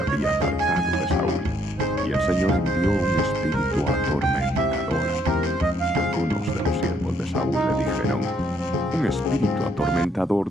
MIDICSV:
0, 0, Header, 1, 6, 480
1, 0, Start_track
1, 0, Key_signature, -4, "minor"
1, 0, Tempo, 346821
1, 91, Time_signature, 4, 2, 24, 8
1, 13905, End_track
2, 0, Start_track
2, 0, Title_t, "Accordion"
2, 0, Program_c, 0, 21
2, 97, Note_on_c, 0, 73, 94
2, 203, Note_off_c, 0, 73, 0
2, 329, Note_on_c, 0, 75, 91
2, 553, Note_off_c, 0, 75, 0
2, 585, Note_on_c, 0, 77, 93
2, 690, Note_off_c, 0, 77, 0
2, 830, Note_on_c, 0, 80, 98
2, 1490, Note_off_c, 0, 80, 0
2, 2480, Note_on_c, 0, 72, 78
2, 2707, Note_off_c, 0, 72, 0
2, 2726, Note_on_c, 0, 73, 75
2, 2834, Note_off_c, 0, 73, 0
2, 2952, Note_on_c, 0, 75, 77
2, 3405, Note_off_c, 0, 75, 0
2, 3443, Note_on_c, 0, 77, 83
2, 3551, Note_off_c, 0, 77, 0
2, 3682, Note_on_c, 0, 72, 81
2, 4148, Note_off_c, 0, 72, 0
2, 4169, Note_on_c, 0, 72, 83
2, 4890, Note_on_c, 0, 70, 79
2, 4909, Note_off_c, 0, 72, 0
2, 5133, Note_on_c, 0, 68, 75
2, 5135, Note_off_c, 0, 70, 0
2, 5239, Note_off_c, 0, 68, 0
2, 5375, Note_on_c, 0, 72, 88
2, 5705, Note_off_c, 0, 72, 0
2, 5849, Note_on_c, 0, 79, 109
2, 6071, Note_off_c, 0, 79, 0
2, 6105, Note_on_c, 0, 77, 95
2, 6208, Note_off_c, 0, 77, 0
2, 6327, Note_on_c, 0, 76, 88
2, 6773, Note_off_c, 0, 76, 0
2, 6805, Note_on_c, 0, 72, 87
2, 7294, Note_on_c, 0, 70, 83
2, 7300, Note_off_c, 0, 72, 0
2, 7535, Note_on_c, 0, 72, 75
2, 7537, Note_off_c, 0, 70, 0
2, 7754, Note_off_c, 0, 72, 0
2, 7781, Note_on_c, 0, 75, 95
2, 7886, Note_off_c, 0, 75, 0
2, 8038, Note_on_c, 0, 77, 89
2, 8470, Note_off_c, 0, 77, 0
2, 10181, Note_on_c, 0, 60, 72
2, 10286, Note_off_c, 0, 60, 0
2, 10432, Note_on_c, 0, 63, 78
2, 11091, Note_off_c, 0, 63, 0
2, 11152, Note_on_c, 0, 65, 83
2, 11255, Note_off_c, 0, 65, 0
2, 11395, Note_on_c, 0, 60, 73
2, 11846, Note_off_c, 0, 60, 0
2, 11867, Note_on_c, 0, 60, 78
2, 12597, Note_on_c, 0, 58, 77
2, 12600, Note_off_c, 0, 60, 0
2, 12808, Note_off_c, 0, 58, 0
2, 12833, Note_on_c, 0, 56, 73
2, 12936, Note_off_c, 0, 56, 0
2, 13076, Note_on_c, 0, 60, 82
2, 13399, Note_off_c, 0, 60, 0
2, 13552, Note_on_c, 0, 65, 95
2, 13905, Note_off_c, 0, 65, 0
2, 13905, End_track
3, 0, Start_track
3, 0, Title_t, "Upright piano"
3, 0, Program_c, 1, 0
3, 570, Note_on_c, 1, 61, 67
3, 577, Note_on_c, 1, 65, 61
3, 584, Note_on_c, 1, 68, 74
3, 906, Note_off_c, 1, 61, 0
3, 910, Note_off_c, 1, 65, 0
3, 913, Note_off_c, 1, 68, 0
3, 1528, Note_on_c, 1, 61, 74
3, 1530, Note_on_c, 1, 65, 74
3, 1539, Note_on_c, 1, 67, 85
3, 1864, Note_off_c, 1, 61, 0
3, 1865, Note_off_c, 1, 65, 0
3, 1870, Note_off_c, 1, 67, 0
3, 2488, Note_on_c, 1, 60, 64
3, 2492, Note_on_c, 1, 63, 54
3, 2500, Note_on_c, 1, 68, 64
3, 2823, Note_off_c, 1, 60, 0
3, 2826, Note_off_c, 1, 63, 0
3, 2829, Note_off_c, 1, 68, 0
3, 3436, Note_on_c, 1, 60, 64
3, 3444, Note_on_c, 1, 63, 57
3, 3445, Note_on_c, 1, 68, 66
3, 3777, Note_off_c, 1, 60, 0
3, 3781, Note_off_c, 1, 63, 0
3, 3782, Note_off_c, 1, 68, 0
3, 4395, Note_on_c, 1, 60, 69
3, 4399, Note_on_c, 1, 63, 60
3, 4409, Note_on_c, 1, 68, 74
3, 4737, Note_off_c, 1, 60, 0
3, 4739, Note_off_c, 1, 63, 0
3, 4743, Note_off_c, 1, 68, 0
3, 5362, Note_on_c, 1, 60, 65
3, 5367, Note_on_c, 1, 63, 64
3, 5376, Note_on_c, 1, 68, 76
3, 5700, Note_off_c, 1, 60, 0
3, 5702, Note_off_c, 1, 63, 0
3, 5707, Note_off_c, 1, 68, 0
3, 6321, Note_on_c, 1, 60, 66
3, 6328, Note_on_c, 1, 64, 64
3, 6329, Note_on_c, 1, 67, 75
3, 6659, Note_off_c, 1, 60, 0
3, 6663, Note_off_c, 1, 64, 0
3, 6663, Note_off_c, 1, 67, 0
3, 7282, Note_on_c, 1, 60, 65
3, 7291, Note_on_c, 1, 67, 67
3, 7292, Note_on_c, 1, 64, 61
3, 7620, Note_off_c, 1, 60, 0
3, 7624, Note_off_c, 1, 67, 0
3, 7625, Note_off_c, 1, 64, 0
3, 8250, Note_on_c, 1, 60, 66
3, 8252, Note_on_c, 1, 65, 59
3, 8257, Note_on_c, 1, 68, 75
3, 8584, Note_off_c, 1, 60, 0
3, 8585, Note_off_c, 1, 65, 0
3, 8588, Note_off_c, 1, 68, 0
3, 9208, Note_on_c, 1, 60, 77
3, 9211, Note_on_c, 1, 65, 67
3, 9220, Note_on_c, 1, 68, 85
3, 9543, Note_off_c, 1, 60, 0
3, 9545, Note_off_c, 1, 65, 0
3, 9549, Note_off_c, 1, 68, 0
3, 10160, Note_on_c, 1, 60, 55
3, 10163, Note_on_c, 1, 65, 60
3, 10170, Note_on_c, 1, 68, 72
3, 10332, Note_off_c, 1, 60, 0
3, 10333, Note_off_c, 1, 65, 0
3, 10337, Note_off_c, 1, 68, 0
3, 10637, Note_on_c, 1, 60, 57
3, 10643, Note_on_c, 1, 65, 52
3, 10652, Note_on_c, 1, 68, 60
3, 10726, Note_off_c, 1, 60, 0
3, 10729, Note_off_c, 1, 65, 0
3, 10734, Note_off_c, 1, 68, 0
3, 10880, Note_on_c, 1, 60, 61
3, 10889, Note_on_c, 1, 65, 53
3, 10889, Note_on_c, 1, 68, 70
3, 10968, Note_off_c, 1, 60, 0
3, 10972, Note_off_c, 1, 65, 0
3, 10973, Note_off_c, 1, 68, 0
3, 11122, Note_on_c, 1, 60, 62
3, 11126, Note_on_c, 1, 65, 56
3, 11132, Note_on_c, 1, 68, 69
3, 11461, Note_off_c, 1, 60, 0
3, 11463, Note_off_c, 1, 65, 0
3, 11466, Note_off_c, 1, 68, 0
3, 12078, Note_on_c, 1, 60, 57
3, 12088, Note_on_c, 1, 65, 54
3, 12093, Note_on_c, 1, 68, 65
3, 12252, Note_off_c, 1, 60, 0
3, 12257, Note_off_c, 1, 65, 0
3, 12259, Note_off_c, 1, 68, 0
3, 12552, Note_on_c, 1, 60, 52
3, 12559, Note_on_c, 1, 65, 54
3, 12564, Note_on_c, 1, 68, 65
3, 12645, Note_off_c, 1, 60, 0
3, 12648, Note_off_c, 1, 65, 0
3, 12651, Note_off_c, 1, 68, 0
3, 12797, Note_on_c, 1, 60, 64
3, 12804, Note_on_c, 1, 65, 56
3, 12811, Note_on_c, 1, 68, 70
3, 12887, Note_off_c, 1, 60, 0
3, 12891, Note_off_c, 1, 65, 0
3, 12894, Note_off_c, 1, 68, 0
3, 13036, Note_on_c, 1, 60, 58
3, 13044, Note_on_c, 1, 65, 55
3, 13050, Note_on_c, 1, 68, 68
3, 13379, Note_off_c, 1, 60, 0
3, 13383, Note_off_c, 1, 65, 0
3, 13386, Note_off_c, 1, 68, 0
3, 13905, End_track
4, 0, Start_track
4, 0, Title_t, "Fingered electric bass"
4, 0, Program_c, 2, 33
4, 99, Note_on_c, 2, 37, 91
4, 863, Note_off_c, 2, 37, 0
4, 1060, Note_on_c, 2, 41, 87
4, 1439, Note_off_c, 2, 41, 0
4, 1535, Note_on_c, 2, 41, 88
4, 1916, Note_off_c, 2, 41, 0
4, 2013, Note_on_c, 2, 32, 86
4, 2779, Note_off_c, 2, 32, 0
4, 2977, Note_on_c, 2, 36, 93
4, 3357, Note_off_c, 2, 36, 0
4, 3452, Note_on_c, 2, 36, 87
4, 3834, Note_off_c, 2, 36, 0
4, 3934, Note_on_c, 2, 32, 90
4, 4699, Note_off_c, 2, 32, 0
4, 4895, Note_on_c, 2, 36, 95
4, 5275, Note_off_c, 2, 36, 0
4, 5369, Note_on_c, 2, 36, 80
4, 5752, Note_off_c, 2, 36, 0
4, 5852, Note_on_c, 2, 36, 89
4, 6617, Note_off_c, 2, 36, 0
4, 6799, Note_on_c, 2, 40, 89
4, 7186, Note_off_c, 2, 40, 0
4, 7281, Note_on_c, 2, 40, 84
4, 7667, Note_off_c, 2, 40, 0
4, 7765, Note_on_c, 2, 41, 90
4, 8534, Note_off_c, 2, 41, 0
4, 8728, Note_on_c, 2, 44, 89
4, 9111, Note_off_c, 2, 44, 0
4, 9208, Note_on_c, 2, 39, 81
4, 9423, Note_off_c, 2, 39, 0
4, 9450, Note_on_c, 2, 41, 72
4, 9665, Note_off_c, 2, 41, 0
4, 9701, Note_on_c, 2, 41, 72
4, 10464, Note_off_c, 2, 41, 0
4, 10654, Note_on_c, 2, 36, 84
4, 11036, Note_off_c, 2, 36, 0
4, 11132, Note_on_c, 2, 44, 81
4, 11515, Note_off_c, 2, 44, 0
4, 11607, Note_on_c, 2, 41, 80
4, 12377, Note_off_c, 2, 41, 0
4, 12565, Note_on_c, 2, 36, 89
4, 12951, Note_off_c, 2, 36, 0
4, 13050, Note_on_c, 2, 44, 86
4, 13435, Note_off_c, 2, 44, 0
4, 13531, Note_on_c, 2, 37, 75
4, 13905, Note_off_c, 2, 37, 0
4, 13905, End_track
5, 0, Start_track
5, 0, Title_t, "Two-headed folk drums"
5, 96, Note_on_c, 9, 36, 84
5, 235, Note_off_c, 9, 36, 0
5, 573, Note_on_c, 9, 37, 75
5, 711, Note_off_c, 9, 37, 0
5, 1534, Note_on_c, 9, 36, 75
5, 1534, Note_on_c, 9, 37, 77
5, 1672, Note_off_c, 9, 36, 0
5, 1673, Note_off_c, 9, 37, 0
5, 2009, Note_on_c, 9, 36, 84
5, 2148, Note_off_c, 9, 36, 0
5, 2495, Note_on_c, 9, 37, 75
5, 2633, Note_off_c, 9, 37, 0
5, 3447, Note_on_c, 9, 37, 71
5, 3448, Note_on_c, 9, 36, 73
5, 3585, Note_off_c, 9, 37, 0
5, 3587, Note_off_c, 9, 36, 0
5, 3927, Note_on_c, 9, 36, 79
5, 4065, Note_off_c, 9, 36, 0
5, 4416, Note_on_c, 9, 37, 73
5, 4554, Note_off_c, 9, 37, 0
5, 5368, Note_on_c, 9, 36, 77
5, 5374, Note_on_c, 9, 37, 76
5, 5506, Note_off_c, 9, 36, 0
5, 5513, Note_off_c, 9, 37, 0
5, 5845, Note_on_c, 9, 36, 78
5, 5984, Note_off_c, 9, 36, 0
5, 6322, Note_on_c, 9, 37, 70
5, 6460, Note_off_c, 9, 37, 0
5, 7284, Note_on_c, 9, 36, 75
5, 7288, Note_on_c, 9, 37, 77
5, 7422, Note_off_c, 9, 36, 0
5, 7427, Note_off_c, 9, 37, 0
5, 7765, Note_on_c, 9, 36, 81
5, 7904, Note_off_c, 9, 36, 0
5, 8256, Note_on_c, 9, 37, 79
5, 8394, Note_off_c, 9, 37, 0
5, 9208, Note_on_c, 9, 37, 77
5, 9210, Note_on_c, 9, 36, 75
5, 9346, Note_off_c, 9, 37, 0
5, 9348, Note_off_c, 9, 36, 0
5, 13905, End_track
6, 0, Start_track
6, 0, Title_t, "Drums"
6, 87, Note_on_c, 9, 74, 63
6, 100, Note_on_c, 9, 65, 60
6, 104, Note_on_c, 9, 63, 31
6, 225, Note_off_c, 9, 74, 0
6, 238, Note_off_c, 9, 65, 0
6, 242, Note_off_c, 9, 63, 0
6, 566, Note_on_c, 9, 73, 65
6, 575, Note_on_c, 9, 63, 73
6, 578, Note_on_c, 9, 65, 60
6, 705, Note_off_c, 9, 73, 0
6, 714, Note_off_c, 9, 63, 0
6, 717, Note_off_c, 9, 65, 0
6, 811, Note_on_c, 9, 73, 58
6, 820, Note_on_c, 9, 65, 63
6, 949, Note_off_c, 9, 73, 0
6, 958, Note_off_c, 9, 65, 0
6, 1051, Note_on_c, 9, 74, 66
6, 1056, Note_on_c, 9, 63, 31
6, 1058, Note_on_c, 9, 65, 64
6, 1190, Note_off_c, 9, 74, 0
6, 1194, Note_off_c, 9, 63, 0
6, 1196, Note_off_c, 9, 65, 0
6, 1292, Note_on_c, 9, 65, 88
6, 1430, Note_off_c, 9, 65, 0
6, 1522, Note_on_c, 9, 63, 77
6, 1533, Note_on_c, 9, 73, 60
6, 1661, Note_off_c, 9, 63, 0
6, 1671, Note_off_c, 9, 73, 0
6, 1770, Note_on_c, 9, 66, 88
6, 1778, Note_on_c, 9, 73, 71
6, 1909, Note_off_c, 9, 66, 0
6, 1916, Note_off_c, 9, 73, 0
6, 2008, Note_on_c, 9, 74, 61
6, 2011, Note_on_c, 9, 63, 31
6, 2012, Note_on_c, 9, 65, 62
6, 2147, Note_off_c, 9, 74, 0
6, 2149, Note_off_c, 9, 63, 0
6, 2151, Note_off_c, 9, 65, 0
6, 2480, Note_on_c, 9, 63, 74
6, 2490, Note_on_c, 9, 65, 55
6, 2491, Note_on_c, 9, 73, 67
6, 2618, Note_off_c, 9, 63, 0
6, 2629, Note_off_c, 9, 65, 0
6, 2629, Note_off_c, 9, 73, 0
6, 2732, Note_on_c, 9, 73, 60
6, 2734, Note_on_c, 9, 65, 56
6, 2870, Note_off_c, 9, 73, 0
6, 2872, Note_off_c, 9, 65, 0
6, 2959, Note_on_c, 9, 63, 32
6, 2965, Note_on_c, 9, 74, 72
6, 2967, Note_on_c, 9, 65, 62
6, 3098, Note_off_c, 9, 63, 0
6, 3104, Note_off_c, 9, 74, 0
6, 3105, Note_off_c, 9, 65, 0
6, 3437, Note_on_c, 9, 73, 65
6, 3438, Note_on_c, 9, 63, 80
6, 3445, Note_on_c, 9, 65, 60
6, 3575, Note_off_c, 9, 73, 0
6, 3576, Note_off_c, 9, 63, 0
6, 3584, Note_off_c, 9, 65, 0
6, 3679, Note_on_c, 9, 73, 70
6, 3684, Note_on_c, 9, 65, 61
6, 3817, Note_off_c, 9, 73, 0
6, 3822, Note_off_c, 9, 65, 0
6, 3919, Note_on_c, 9, 74, 64
6, 3921, Note_on_c, 9, 63, 33
6, 3925, Note_on_c, 9, 65, 60
6, 4057, Note_off_c, 9, 74, 0
6, 4060, Note_off_c, 9, 63, 0
6, 4064, Note_off_c, 9, 65, 0
6, 4393, Note_on_c, 9, 63, 74
6, 4401, Note_on_c, 9, 73, 75
6, 4407, Note_on_c, 9, 65, 62
6, 4531, Note_off_c, 9, 63, 0
6, 4540, Note_off_c, 9, 73, 0
6, 4545, Note_off_c, 9, 65, 0
6, 4633, Note_on_c, 9, 73, 62
6, 4642, Note_on_c, 9, 65, 57
6, 4771, Note_off_c, 9, 73, 0
6, 4781, Note_off_c, 9, 65, 0
6, 4873, Note_on_c, 9, 74, 67
6, 4875, Note_on_c, 9, 65, 69
6, 4876, Note_on_c, 9, 63, 31
6, 5011, Note_off_c, 9, 74, 0
6, 5013, Note_off_c, 9, 65, 0
6, 5015, Note_off_c, 9, 63, 0
6, 5347, Note_on_c, 9, 63, 79
6, 5353, Note_on_c, 9, 65, 61
6, 5354, Note_on_c, 9, 73, 60
6, 5486, Note_off_c, 9, 63, 0
6, 5492, Note_off_c, 9, 65, 0
6, 5493, Note_off_c, 9, 73, 0
6, 5589, Note_on_c, 9, 65, 66
6, 5594, Note_on_c, 9, 73, 67
6, 5728, Note_off_c, 9, 65, 0
6, 5733, Note_off_c, 9, 73, 0
6, 5835, Note_on_c, 9, 65, 62
6, 5837, Note_on_c, 9, 74, 66
6, 5840, Note_on_c, 9, 63, 32
6, 5973, Note_off_c, 9, 65, 0
6, 5975, Note_off_c, 9, 74, 0
6, 5978, Note_off_c, 9, 63, 0
6, 6306, Note_on_c, 9, 63, 79
6, 6314, Note_on_c, 9, 65, 61
6, 6318, Note_on_c, 9, 73, 75
6, 6444, Note_off_c, 9, 63, 0
6, 6452, Note_off_c, 9, 65, 0
6, 6456, Note_off_c, 9, 73, 0
6, 6548, Note_on_c, 9, 65, 61
6, 6553, Note_on_c, 9, 73, 58
6, 6687, Note_off_c, 9, 65, 0
6, 6691, Note_off_c, 9, 73, 0
6, 6792, Note_on_c, 9, 65, 63
6, 6798, Note_on_c, 9, 74, 69
6, 6803, Note_on_c, 9, 63, 31
6, 6930, Note_off_c, 9, 65, 0
6, 6937, Note_off_c, 9, 74, 0
6, 6941, Note_off_c, 9, 63, 0
6, 7273, Note_on_c, 9, 65, 63
6, 7277, Note_on_c, 9, 73, 62
6, 7280, Note_on_c, 9, 63, 73
6, 7411, Note_off_c, 9, 65, 0
6, 7415, Note_off_c, 9, 73, 0
6, 7418, Note_off_c, 9, 63, 0
6, 7518, Note_on_c, 9, 65, 64
6, 7523, Note_on_c, 9, 73, 71
6, 7656, Note_off_c, 9, 65, 0
6, 7662, Note_off_c, 9, 73, 0
6, 7750, Note_on_c, 9, 65, 65
6, 7761, Note_on_c, 9, 74, 65
6, 7765, Note_on_c, 9, 63, 31
6, 7889, Note_off_c, 9, 65, 0
6, 7899, Note_off_c, 9, 74, 0
6, 7904, Note_off_c, 9, 63, 0
6, 8234, Note_on_c, 9, 63, 81
6, 8234, Note_on_c, 9, 65, 61
6, 8243, Note_on_c, 9, 73, 69
6, 8372, Note_off_c, 9, 65, 0
6, 8373, Note_off_c, 9, 63, 0
6, 8381, Note_off_c, 9, 73, 0
6, 8481, Note_on_c, 9, 65, 66
6, 8481, Note_on_c, 9, 73, 65
6, 8619, Note_off_c, 9, 73, 0
6, 8620, Note_off_c, 9, 65, 0
6, 8725, Note_on_c, 9, 65, 67
6, 8728, Note_on_c, 9, 63, 30
6, 8728, Note_on_c, 9, 74, 68
6, 8863, Note_off_c, 9, 65, 0
6, 8866, Note_off_c, 9, 74, 0
6, 8867, Note_off_c, 9, 63, 0
6, 8959, Note_on_c, 9, 63, 93
6, 8968, Note_on_c, 9, 65, 69
6, 9097, Note_off_c, 9, 63, 0
6, 9106, Note_off_c, 9, 65, 0
6, 9125, Note_on_c, 9, 65, 92
6, 9212, Note_on_c, 9, 73, 60
6, 9264, Note_off_c, 9, 65, 0
6, 9350, Note_off_c, 9, 73, 0
6, 9449, Note_on_c, 9, 64, 77
6, 9451, Note_on_c, 9, 73, 70
6, 9452, Note_on_c, 9, 66, 73
6, 9587, Note_off_c, 9, 64, 0
6, 9589, Note_off_c, 9, 73, 0
6, 9590, Note_off_c, 9, 66, 0
6, 9686, Note_on_c, 9, 74, 58
6, 9687, Note_on_c, 9, 63, 30
6, 9824, Note_off_c, 9, 74, 0
6, 9825, Note_off_c, 9, 63, 0
6, 10169, Note_on_c, 9, 73, 62
6, 10172, Note_on_c, 9, 63, 73
6, 10307, Note_off_c, 9, 73, 0
6, 10310, Note_off_c, 9, 63, 0
6, 10413, Note_on_c, 9, 73, 56
6, 10551, Note_off_c, 9, 73, 0
6, 10651, Note_on_c, 9, 63, 28
6, 10656, Note_on_c, 9, 74, 67
6, 10789, Note_off_c, 9, 63, 0
6, 10794, Note_off_c, 9, 74, 0
6, 11127, Note_on_c, 9, 63, 70
6, 11135, Note_on_c, 9, 73, 59
6, 11266, Note_off_c, 9, 63, 0
6, 11273, Note_off_c, 9, 73, 0
6, 11370, Note_on_c, 9, 73, 68
6, 11509, Note_off_c, 9, 73, 0
6, 11606, Note_on_c, 9, 63, 30
6, 11614, Note_on_c, 9, 74, 60
6, 11744, Note_off_c, 9, 63, 0
6, 11752, Note_off_c, 9, 74, 0
6, 12089, Note_on_c, 9, 73, 70
6, 12090, Note_on_c, 9, 63, 65
6, 12227, Note_off_c, 9, 73, 0
6, 12229, Note_off_c, 9, 63, 0
6, 12336, Note_on_c, 9, 73, 56
6, 12475, Note_off_c, 9, 73, 0
6, 12571, Note_on_c, 9, 63, 30
6, 12571, Note_on_c, 9, 74, 65
6, 12709, Note_off_c, 9, 63, 0
6, 12709, Note_off_c, 9, 74, 0
6, 13050, Note_on_c, 9, 63, 67
6, 13056, Note_on_c, 9, 73, 60
6, 13188, Note_off_c, 9, 63, 0
6, 13194, Note_off_c, 9, 73, 0
6, 13288, Note_on_c, 9, 73, 67
6, 13426, Note_off_c, 9, 73, 0
6, 13525, Note_on_c, 9, 63, 34
6, 13536, Note_on_c, 9, 74, 59
6, 13664, Note_off_c, 9, 63, 0
6, 13675, Note_off_c, 9, 74, 0
6, 13905, End_track
0, 0, End_of_file